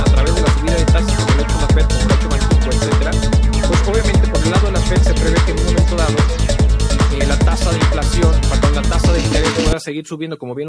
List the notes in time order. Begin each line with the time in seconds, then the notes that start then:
Already playing: A3
0.06 G#3 A#4, kick, closed hi-hat, shekere
0.16 A1 A2 A#3, closed hi-hat, shekere
0.27 A1 A2 G#3, open hi-hat
0.36 A1 A3, closed hi-hat, high bongo, shekere
0.46 A2 A3, kick, clap, closed hi-hat, shekere
0.57 A2 C#4, closed hi-hat, shekere
0.67 A1 A3 A#4, open hi-hat, high bongo
0.78 A1 A2, closed hi-hat, shekere
0.88 A2 A4, kick, closed hi-hat, shekere
0.98 G#3 A#3, closed hi-hat, shekere
1.08 A1 A2 G#3, open hi-hat, high bongo
1.18 A2 A3, closed hi-hat, shekere
1.29 A3 A#4, kick, clap, closed hi-hat, shekere
1.39 A2 A#3, high bongo, shekere
1.49 A1 A2 G#3, open hi-hat
1.59 E1 A2 A3, closed hi-hat, shekere
1.69 G#3 A3, kick, closed hi-hat, shekere
1.80 A1 A2 C#4, closed hi-hat, high bongo, shekere
1.90 A1 A2 A#4, open hi-hat
2.00 A1 G#3, closed hi-hat, shekere
2.10 A2 A4, kick, clap, closed hi-hat, high bongo, shekere
2.20 A3 A#3, closed hi-hat, shekere
2.31 A1 A2 G#3, open hi-hat
2.41 A1 A2 A3, closed hi-hat, shekere
2.51 A2 A#4, kick, closed hi-hat, high bongo, shekere
2.61 A3 A#3, closed hi-hat, shekere
2.71 A1 A2 A4, open hi-hat
2.82 A2 G#3, closed hi-hat, high bongo, shekere
2.92 A2 A4, kick, clap, closed hi-hat, shekere
3.02 A3 D4, shekere
3.12 A1 A2 E4, open hi-hat
3.22 E1 A2 A3, closed hi-hat, high bongo, shekere
3.33 A3 A4, kick, closed hi-hat, high bongo, shekere
3.43 A1 A2 A#3, closed hi-hat, shekere
3.53 A1 A2 G#3, open hi-hat
3.63 A1 C#4, closed hi-hat, high bongo, shekere
3.74 A2 A#4, kick, clap, closed hi-hat, shekere
3.84 A2 A3 A#3, closed hi-hat, shekere
3.94 A1 G#3 A3, open hi-hat
4.04 A1 A2 A3, closed hi-hat, high bongo, shekere
4.13 A2 A3, kick, closed hi-hat, shekere
4.24 A3 C#4, closed hi-hat, shekere
4.35 A1 A2 A#4, open hi-hat, high bongo
4.45 A2 A3, closed hi-hat, shekere
4.55 A3 A4, kick, clap, closed hi-hat, shekere
4.65 A2 A#3, shekere
4.76 A1 A2 G#3, open hi-hat, high bongo
4.86 E1 A2, closed hi-hat, shekere
4.96 A3 A#4, kick, closed hi-hat, shekere
5.06 A1 A2 A3 A#3, closed hi-hat, high bongo, shekere
5.16 A1 A2 G#3 A3, open hi-hat
5.27 A1 A3, closed hi-hat, shekere
5.37 A2, kick, clap, closed hi-hat, shekere
5.47 G#3 C#4, closed hi-hat, high bongo, shekere
5.57 A1 A2 A#4, open hi-hat
5.67 A1 A2 A3, closed hi-hat, shekere
5.78 A4, kick, closed hi-hat, high bongo, shekere
5.87 G#3 A#3, closed hi-hat, shekere
5.98 A1 A2 G#3, open hi-hat
6.08 A2, closed hi-hat, shekere
6.18 A2 A#4, kick, clap, closed hi-hat, high bongo, shekere
6.29 E3 A#3, shekere
6.39 A1 A2 G#3, open hi-hat
6.49 E1 A2 A3, closed hi-hat, high bongo, shekere
6.59 A3, kick, closed hi-hat, shekere
6.69 A1 A2 C#4, closed hi-hat, shekere
6.80 A1 A2 A#4, open hi-hat
6.90 A1 A3 C#4, closed hi-hat, high bongo, shekere
7.00 A2 A4, kick, clap, closed hi-hat, shekere
7.10 A2 A#3, closed hi-hat, shekere
7.20 A1 G#3 A3, open hi-hat, high bongo
7.31 A1 A2, closed hi-hat, shekere
7.41 A2 A#4, kick, closed hi-hat, shekere
7.51 A3 A#3, closed hi-hat, shekere
7.61 A1 A2 G#3, open hi-hat, high bongo
7.71 A2 A3, closed hi-hat, shekere
7.82 A3, kick, clap, closed hi-hat, shekere
7.92 A2 C#4, high bongo, shekere
8.02 A1 A2 A#4, open hi-hat
8.12 E1 A2 A3, closed hi-hat, shekere
8.22 A3 A4, kick, closed hi-hat, shekere
8.33 A1 A2 A#3, closed hi-hat, high bongo, shekere
8.43 A1 A2 G#3, open hi-hat
8.53 A1 A3, closed hi-hat, shekere
8.63 A2 A#4, kick, clap, closed hi-hat, high bongo, shekere
8.74 G#3 A#3, closed hi-hat, shekere
8.84 A1 A2 G#3, open hi-hat
8.92 A1 A2 A3, closed hi-hat, shekere
9.04 A2 A3, kick, snare, closed hi-hat, high bongo, shekere
9.14 E3 C#4, snare, closed hi-hat, shekere
9.25 A2 A3, open hi-hat
9.31 A1 A2 A4, snare, closed hi-hat, high bongo, shekere
9.45 A2 E4, snare, clap, closed hi-hat, shekere
9.55 E3 A#3, snare, closed hi-hat, shekere
9.65 E1 A2 A3, open hi-hat